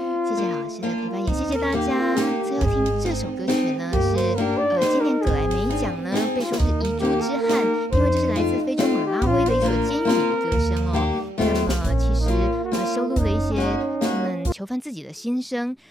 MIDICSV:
0, 0, Header, 1, 6, 480
1, 0, Start_track
1, 0, Key_signature, -3, "major"
1, 0, Tempo, 452830
1, 1363, Time_signature, 3, 2, 24, 8
1, 2314, Tempo, 442152
1, 8554, Tempo, 435730
1, 15815, End_track
2, 0, Start_track
2, 0, Title_t, "Flugelhorn"
2, 0, Program_c, 0, 56
2, 0, Note_on_c, 0, 65, 82
2, 850, Note_off_c, 0, 65, 0
2, 1158, Note_on_c, 0, 65, 68
2, 1360, Note_on_c, 0, 63, 91
2, 1376, Note_off_c, 0, 65, 0
2, 1623, Note_off_c, 0, 63, 0
2, 1637, Note_on_c, 0, 70, 83
2, 1846, Note_on_c, 0, 67, 77
2, 1862, Note_off_c, 0, 70, 0
2, 2122, Note_on_c, 0, 65, 90
2, 2138, Note_off_c, 0, 67, 0
2, 2278, Note_on_c, 0, 68, 63
2, 2294, Note_off_c, 0, 65, 0
2, 2333, Note_on_c, 0, 67, 88
2, 2349, Note_off_c, 0, 68, 0
2, 2793, Note_off_c, 0, 67, 0
2, 2800, Note_on_c, 0, 68, 81
2, 3244, Note_off_c, 0, 68, 0
2, 4209, Note_on_c, 0, 67, 97
2, 4461, Note_on_c, 0, 72, 82
2, 4477, Note_off_c, 0, 67, 0
2, 4671, Note_on_c, 0, 70, 87
2, 4688, Note_off_c, 0, 72, 0
2, 4912, Note_on_c, 0, 74, 103
2, 4928, Note_off_c, 0, 70, 0
2, 5132, Note_on_c, 0, 72, 105
2, 5148, Note_off_c, 0, 74, 0
2, 5383, Note_on_c, 0, 70, 90
2, 5399, Note_off_c, 0, 72, 0
2, 5609, Note_on_c, 0, 68, 85
2, 5625, Note_off_c, 0, 70, 0
2, 6382, Note_off_c, 0, 68, 0
2, 6901, Note_on_c, 0, 65, 71
2, 7091, Note_on_c, 0, 63, 73
2, 7107, Note_off_c, 0, 65, 0
2, 7353, Note_on_c, 0, 70, 81
2, 7370, Note_off_c, 0, 63, 0
2, 7535, Note_off_c, 0, 70, 0
2, 7541, Note_on_c, 0, 67, 76
2, 7773, Note_on_c, 0, 70, 83
2, 7789, Note_off_c, 0, 67, 0
2, 8002, Note_off_c, 0, 70, 0
2, 8008, Note_on_c, 0, 70, 100
2, 8486, Note_off_c, 0, 70, 0
2, 8542, Note_on_c, 0, 72, 95
2, 8997, Note_off_c, 0, 72, 0
2, 9797, Note_on_c, 0, 67, 92
2, 10027, Note_on_c, 0, 65, 101
2, 10043, Note_off_c, 0, 67, 0
2, 10272, Note_on_c, 0, 72, 90
2, 10288, Note_off_c, 0, 65, 0
2, 10484, Note_on_c, 0, 70, 99
2, 10501, Note_off_c, 0, 72, 0
2, 12392, Note_off_c, 0, 70, 0
2, 12876, Note_on_c, 0, 61, 78
2, 13225, Note_off_c, 0, 61, 0
2, 13257, Note_on_c, 0, 63, 72
2, 13372, Note_on_c, 0, 65, 77
2, 13389, Note_off_c, 0, 63, 0
2, 13738, Note_off_c, 0, 65, 0
2, 13745, Note_on_c, 0, 66, 80
2, 13843, Note_on_c, 0, 65, 87
2, 13860, Note_off_c, 0, 66, 0
2, 14218, Note_off_c, 0, 65, 0
2, 14236, Note_on_c, 0, 65, 70
2, 14330, Note_on_c, 0, 63, 91
2, 14347, Note_off_c, 0, 65, 0
2, 14710, Note_on_c, 0, 61, 75
2, 14727, Note_off_c, 0, 63, 0
2, 14833, Note_on_c, 0, 63, 74
2, 14849, Note_off_c, 0, 61, 0
2, 15553, Note_off_c, 0, 63, 0
2, 15749, Note_on_c, 0, 65, 87
2, 15815, Note_off_c, 0, 65, 0
2, 15815, End_track
3, 0, Start_track
3, 0, Title_t, "Steel-string acoustic guitar"
3, 0, Program_c, 1, 25
3, 394, Note_on_c, 1, 58, 54
3, 399, Note_on_c, 1, 62, 47
3, 405, Note_on_c, 1, 65, 60
3, 630, Note_off_c, 1, 58, 0
3, 632, Note_off_c, 1, 62, 0
3, 635, Note_off_c, 1, 65, 0
3, 876, Note_on_c, 1, 58, 69
3, 882, Note_on_c, 1, 62, 63
3, 888, Note_on_c, 1, 65, 78
3, 1117, Note_off_c, 1, 58, 0
3, 1120, Note_off_c, 1, 62, 0
3, 1123, Note_off_c, 1, 65, 0
3, 1838, Note_on_c, 1, 58, 60
3, 1849, Note_on_c, 1, 63, 56
3, 1855, Note_on_c, 1, 67, 57
3, 2072, Note_off_c, 1, 58, 0
3, 2078, Note_off_c, 1, 63, 0
3, 2078, Note_off_c, 1, 67, 0
3, 2293, Note_on_c, 1, 58, 64
3, 2303, Note_on_c, 1, 63, 61
3, 2310, Note_on_c, 1, 67, 69
3, 2540, Note_off_c, 1, 58, 0
3, 2547, Note_off_c, 1, 63, 0
3, 2547, Note_off_c, 1, 67, 0
3, 3252, Note_on_c, 1, 60, 56
3, 3258, Note_on_c, 1, 63, 49
3, 3266, Note_on_c, 1, 68, 61
3, 3500, Note_off_c, 1, 60, 0
3, 3501, Note_off_c, 1, 63, 0
3, 3506, Note_off_c, 1, 68, 0
3, 3720, Note_on_c, 1, 60, 77
3, 3725, Note_on_c, 1, 63, 71
3, 3734, Note_on_c, 1, 68, 85
3, 3972, Note_off_c, 1, 60, 0
3, 3975, Note_off_c, 1, 63, 0
3, 3977, Note_off_c, 1, 68, 0
3, 4700, Note_on_c, 1, 58, 67
3, 4714, Note_on_c, 1, 63, 60
3, 4724, Note_on_c, 1, 67, 68
3, 4941, Note_off_c, 1, 58, 0
3, 4949, Note_off_c, 1, 63, 0
3, 4951, Note_off_c, 1, 67, 0
3, 5170, Note_on_c, 1, 58, 73
3, 5171, Note_on_c, 1, 63, 56
3, 5177, Note_on_c, 1, 67, 71
3, 5414, Note_off_c, 1, 63, 0
3, 5416, Note_off_c, 1, 58, 0
3, 5420, Note_off_c, 1, 67, 0
3, 6121, Note_on_c, 1, 60, 53
3, 6131, Note_on_c, 1, 63, 42
3, 6137, Note_on_c, 1, 68, 60
3, 6373, Note_off_c, 1, 60, 0
3, 6375, Note_off_c, 1, 63, 0
3, 6380, Note_off_c, 1, 68, 0
3, 6588, Note_on_c, 1, 60, 68
3, 6607, Note_on_c, 1, 63, 68
3, 6611, Note_on_c, 1, 68, 74
3, 6848, Note_off_c, 1, 60, 0
3, 6857, Note_off_c, 1, 68, 0
3, 6858, Note_off_c, 1, 63, 0
3, 7559, Note_on_c, 1, 58, 63
3, 7566, Note_on_c, 1, 63, 54
3, 7575, Note_on_c, 1, 67, 69
3, 7813, Note_off_c, 1, 58, 0
3, 7817, Note_off_c, 1, 63, 0
3, 7822, Note_off_c, 1, 67, 0
3, 8082, Note_on_c, 1, 58, 58
3, 8086, Note_on_c, 1, 63, 54
3, 8089, Note_on_c, 1, 67, 69
3, 8315, Note_off_c, 1, 63, 0
3, 8316, Note_off_c, 1, 58, 0
3, 8319, Note_off_c, 1, 67, 0
3, 9018, Note_on_c, 1, 57, 52
3, 9021, Note_on_c, 1, 60, 46
3, 9029, Note_on_c, 1, 65, 72
3, 9261, Note_off_c, 1, 60, 0
3, 9262, Note_off_c, 1, 57, 0
3, 9268, Note_off_c, 1, 65, 0
3, 9486, Note_on_c, 1, 57, 76
3, 9498, Note_on_c, 1, 60, 84
3, 9503, Note_on_c, 1, 65, 73
3, 9731, Note_off_c, 1, 57, 0
3, 9737, Note_off_c, 1, 60, 0
3, 9737, Note_off_c, 1, 65, 0
3, 10414, Note_on_c, 1, 58, 70
3, 10436, Note_on_c, 1, 62, 66
3, 10439, Note_on_c, 1, 65, 64
3, 10671, Note_off_c, 1, 58, 0
3, 10682, Note_off_c, 1, 65, 0
3, 10684, Note_off_c, 1, 62, 0
3, 10889, Note_on_c, 1, 58, 73
3, 10902, Note_on_c, 1, 62, 53
3, 10913, Note_on_c, 1, 65, 80
3, 11148, Note_off_c, 1, 58, 0
3, 11150, Note_off_c, 1, 62, 0
3, 11159, Note_off_c, 1, 65, 0
3, 11862, Note_on_c, 1, 58, 76
3, 11870, Note_on_c, 1, 63, 55
3, 11873, Note_on_c, 1, 67, 87
3, 12115, Note_off_c, 1, 58, 0
3, 12117, Note_off_c, 1, 63, 0
3, 12121, Note_off_c, 1, 67, 0
3, 12350, Note_on_c, 1, 57, 79
3, 12362, Note_on_c, 1, 60, 71
3, 12373, Note_on_c, 1, 65, 87
3, 12607, Note_off_c, 1, 57, 0
3, 12612, Note_off_c, 1, 60, 0
3, 12618, Note_off_c, 1, 65, 0
3, 13322, Note_on_c, 1, 58, 54
3, 13335, Note_on_c, 1, 61, 55
3, 13345, Note_on_c, 1, 65, 68
3, 13580, Note_off_c, 1, 58, 0
3, 13587, Note_off_c, 1, 61, 0
3, 13592, Note_off_c, 1, 65, 0
3, 13825, Note_on_c, 1, 58, 61
3, 13830, Note_on_c, 1, 61, 42
3, 13841, Note_on_c, 1, 65, 62
3, 14073, Note_off_c, 1, 61, 0
3, 14074, Note_off_c, 1, 58, 0
3, 14081, Note_off_c, 1, 65, 0
3, 14758, Note_on_c, 1, 58, 60
3, 14772, Note_on_c, 1, 61, 53
3, 14777, Note_on_c, 1, 66, 61
3, 15016, Note_off_c, 1, 58, 0
3, 15023, Note_off_c, 1, 61, 0
3, 15025, Note_off_c, 1, 66, 0
3, 15251, Note_on_c, 1, 58, 66
3, 15266, Note_on_c, 1, 61, 58
3, 15281, Note_on_c, 1, 66, 73
3, 15499, Note_off_c, 1, 58, 0
3, 15507, Note_off_c, 1, 61, 0
3, 15514, Note_off_c, 1, 66, 0
3, 15815, End_track
4, 0, Start_track
4, 0, Title_t, "Euphonium"
4, 0, Program_c, 2, 58
4, 0, Note_on_c, 2, 60, 76
4, 402, Note_on_c, 2, 58, 67
4, 418, Note_off_c, 2, 60, 0
4, 663, Note_on_c, 2, 57, 62
4, 679, Note_off_c, 2, 58, 0
4, 875, Note_on_c, 2, 58, 61
4, 891, Note_off_c, 2, 57, 0
4, 1354, Note_off_c, 2, 58, 0
4, 1360, Note_on_c, 2, 60, 79
4, 1805, Note_off_c, 2, 60, 0
4, 1823, Note_on_c, 2, 58, 81
4, 2811, Note_on_c, 2, 56, 78
4, 2827, Note_off_c, 2, 58, 0
4, 3278, Note_on_c, 2, 60, 90
4, 3294, Note_off_c, 2, 56, 0
4, 4208, Note_on_c, 2, 58, 101
4, 4224, Note_off_c, 2, 60, 0
4, 4694, Note_on_c, 2, 62, 98
4, 4710, Note_off_c, 2, 58, 0
4, 5181, Note_on_c, 2, 63, 106
4, 5197, Note_off_c, 2, 62, 0
4, 5650, Note_on_c, 2, 60, 93
4, 5666, Note_off_c, 2, 63, 0
4, 5992, Note_off_c, 2, 60, 0
4, 6136, Note_on_c, 2, 62, 94
4, 6386, Note_off_c, 2, 62, 0
4, 6421, Note_on_c, 2, 60, 80
4, 6867, Note_off_c, 2, 60, 0
4, 7110, Note_on_c, 2, 58, 91
4, 8510, Note_off_c, 2, 58, 0
4, 8549, Note_on_c, 2, 63, 90
4, 9937, Note_off_c, 2, 63, 0
4, 9968, Note_on_c, 2, 62, 89
4, 10930, Note_on_c, 2, 60, 84
4, 10946, Note_off_c, 2, 62, 0
4, 11385, Note_off_c, 2, 60, 0
4, 11391, Note_on_c, 2, 58, 83
4, 11909, Note_on_c, 2, 55, 77
4, 11925, Note_off_c, 2, 58, 0
4, 12361, Note_off_c, 2, 55, 0
4, 12367, Note_on_c, 2, 57, 74
4, 12830, Note_off_c, 2, 57, 0
4, 12857, Note_on_c, 2, 58, 81
4, 14322, Note_on_c, 2, 61, 94
4, 14338, Note_off_c, 2, 58, 0
4, 15757, Note_on_c, 2, 58, 90
4, 15773, Note_off_c, 2, 61, 0
4, 15815, Note_off_c, 2, 58, 0
4, 15815, End_track
5, 0, Start_track
5, 0, Title_t, "Upright bass"
5, 0, Program_c, 3, 32
5, 1355, Note_on_c, 3, 39, 77
5, 1975, Note_off_c, 3, 39, 0
5, 2788, Note_on_c, 3, 32, 99
5, 3414, Note_off_c, 3, 32, 0
5, 4211, Note_on_c, 3, 31, 87
5, 4842, Note_off_c, 3, 31, 0
5, 5664, Note_on_c, 3, 32, 85
5, 6292, Note_off_c, 3, 32, 0
5, 7120, Note_on_c, 3, 39, 89
5, 7743, Note_off_c, 3, 39, 0
5, 8549, Note_on_c, 3, 41, 91
5, 9173, Note_off_c, 3, 41, 0
5, 9977, Note_on_c, 3, 34, 95
5, 10599, Note_off_c, 3, 34, 0
5, 11401, Note_on_c, 3, 39, 95
5, 12033, Note_off_c, 3, 39, 0
5, 12377, Note_on_c, 3, 39, 79
5, 12620, Note_off_c, 3, 39, 0
5, 12655, Note_on_c, 3, 36, 68
5, 12853, Note_off_c, 3, 36, 0
5, 12871, Note_on_c, 3, 34, 85
5, 13505, Note_off_c, 3, 34, 0
5, 14321, Note_on_c, 3, 30, 76
5, 14943, Note_off_c, 3, 30, 0
5, 15739, Note_on_c, 3, 32, 81
5, 15815, Note_off_c, 3, 32, 0
5, 15815, End_track
6, 0, Start_track
6, 0, Title_t, "Drums"
6, 1349, Note_on_c, 9, 51, 35
6, 1352, Note_on_c, 9, 36, 67
6, 1455, Note_off_c, 9, 51, 0
6, 1458, Note_off_c, 9, 36, 0
6, 1613, Note_on_c, 9, 51, 40
6, 1719, Note_off_c, 9, 51, 0
6, 1828, Note_on_c, 9, 51, 35
6, 1934, Note_off_c, 9, 51, 0
6, 2295, Note_on_c, 9, 38, 57
6, 2295, Note_on_c, 9, 51, 43
6, 2403, Note_off_c, 9, 38, 0
6, 2403, Note_off_c, 9, 51, 0
6, 2778, Note_on_c, 9, 51, 39
6, 2782, Note_on_c, 9, 36, 69
6, 2886, Note_off_c, 9, 51, 0
6, 2891, Note_off_c, 9, 36, 0
6, 3048, Note_on_c, 9, 51, 46
6, 3156, Note_off_c, 9, 51, 0
6, 3264, Note_on_c, 9, 51, 38
6, 3372, Note_off_c, 9, 51, 0
6, 3738, Note_on_c, 9, 38, 56
6, 3738, Note_on_c, 9, 51, 44
6, 3847, Note_off_c, 9, 38, 0
6, 3847, Note_off_c, 9, 51, 0
6, 4210, Note_on_c, 9, 51, 42
6, 4215, Note_on_c, 9, 36, 73
6, 4318, Note_off_c, 9, 51, 0
6, 4324, Note_off_c, 9, 36, 0
6, 4479, Note_on_c, 9, 51, 46
6, 4588, Note_off_c, 9, 51, 0
6, 4697, Note_on_c, 9, 51, 38
6, 4806, Note_off_c, 9, 51, 0
6, 5172, Note_on_c, 9, 38, 60
6, 5172, Note_on_c, 9, 51, 40
6, 5281, Note_off_c, 9, 38, 0
6, 5281, Note_off_c, 9, 51, 0
6, 5662, Note_on_c, 9, 36, 72
6, 5663, Note_on_c, 9, 51, 42
6, 5770, Note_off_c, 9, 36, 0
6, 5771, Note_off_c, 9, 51, 0
6, 5926, Note_on_c, 9, 51, 44
6, 6034, Note_off_c, 9, 51, 0
6, 6137, Note_on_c, 9, 51, 39
6, 6246, Note_off_c, 9, 51, 0
6, 6625, Note_on_c, 9, 38, 58
6, 6625, Note_on_c, 9, 51, 43
6, 6733, Note_off_c, 9, 38, 0
6, 6733, Note_off_c, 9, 51, 0
6, 6888, Note_on_c, 9, 38, 41
6, 6996, Note_off_c, 9, 38, 0
6, 7026, Note_on_c, 9, 38, 61
6, 7103, Note_on_c, 9, 51, 38
6, 7110, Note_on_c, 9, 36, 73
6, 7135, Note_off_c, 9, 38, 0
6, 7212, Note_off_c, 9, 51, 0
6, 7219, Note_off_c, 9, 36, 0
6, 7376, Note_on_c, 9, 51, 43
6, 7485, Note_off_c, 9, 51, 0
6, 7595, Note_on_c, 9, 51, 35
6, 7703, Note_off_c, 9, 51, 0
6, 8079, Note_on_c, 9, 38, 59
6, 8079, Note_on_c, 9, 51, 41
6, 8187, Note_off_c, 9, 38, 0
6, 8187, Note_off_c, 9, 51, 0
6, 8548, Note_on_c, 9, 36, 69
6, 8548, Note_on_c, 9, 51, 39
6, 8658, Note_off_c, 9, 36, 0
6, 8658, Note_off_c, 9, 51, 0
6, 8812, Note_on_c, 9, 51, 41
6, 8922, Note_off_c, 9, 51, 0
6, 9023, Note_on_c, 9, 51, 37
6, 9133, Note_off_c, 9, 51, 0
6, 9498, Note_on_c, 9, 38, 65
6, 9498, Note_on_c, 9, 51, 42
6, 9608, Note_off_c, 9, 38, 0
6, 9608, Note_off_c, 9, 51, 0
6, 9971, Note_on_c, 9, 36, 67
6, 9971, Note_on_c, 9, 51, 44
6, 10081, Note_off_c, 9, 36, 0
6, 10081, Note_off_c, 9, 51, 0
6, 10239, Note_on_c, 9, 51, 49
6, 10349, Note_off_c, 9, 51, 0
6, 10456, Note_on_c, 9, 51, 42
6, 10567, Note_off_c, 9, 51, 0
6, 10934, Note_on_c, 9, 38, 53
6, 10934, Note_on_c, 9, 51, 42
6, 11045, Note_off_c, 9, 38, 0
6, 11045, Note_off_c, 9, 51, 0
6, 11404, Note_on_c, 9, 36, 77
6, 11404, Note_on_c, 9, 51, 45
6, 11514, Note_off_c, 9, 36, 0
6, 11514, Note_off_c, 9, 51, 0
6, 11676, Note_on_c, 9, 51, 40
6, 11786, Note_off_c, 9, 51, 0
6, 11891, Note_on_c, 9, 51, 32
6, 12001, Note_off_c, 9, 51, 0
6, 12376, Note_on_c, 9, 38, 42
6, 12486, Note_off_c, 9, 38, 0
6, 12532, Note_on_c, 9, 38, 48
6, 12642, Note_off_c, 9, 38, 0
6, 12696, Note_on_c, 9, 38, 76
6, 12806, Note_off_c, 9, 38, 0
6, 12864, Note_on_c, 9, 36, 60
6, 12865, Note_on_c, 9, 42, 38
6, 12975, Note_off_c, 9, 36, 0
6, 12975, Note_off_c, 9, 42, 0
6, 13345, Note_on_c, 9, 42, 38
6, 13456, Note_off_c, 9, 42, 0
6, 13841, Note_on_c, 9, 38, 57
6, 13841, Note_on_c, 9, 42, 41
6, 13951, Note_off_c, 9, 38, 0
6, 13951, Note_off_c, 9, 42, 0
6, 14316, Note_on_c, 9, 42, 40
6, 14319, Note_on_c, 9, 36, 73
6, 14426, Note_off_c, 9, 42, 0
6, 14429, Note_off_c, 9, 36, 0
6, 14800, Note_on_c, 9, 42, 31
6, 14910, Note_off_c, 9, 42, 0
6, 15262, Note_on_c, 9, 38, 58
6, 15262, Note_on_c, 9, 42, 39
6, 15373, Note_off_c, 9, 38, 0
6, 15373, Note_off_c, 9, 42, 0
6, 15734, Note_on_c, 9, 42, 41
6, 15740, Note_on_c, 9, 36, 61
6, 15815, Note_off_c, 9, 36, 0
6, 15815, Note_off_c, 9, 42, 0
6, 15815, End_track
0, 0, End_of_file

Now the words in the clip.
谢谢老师的陪伴，也谢谢大家。最后听这首歌曲呢，是呃，今年葛莱美奖呢被说是遗珠之憾，因为这是来自非洲马拉威的一所监狱里的歌声哦。那么其实呃，收录了一些他们囚犯自己的心声。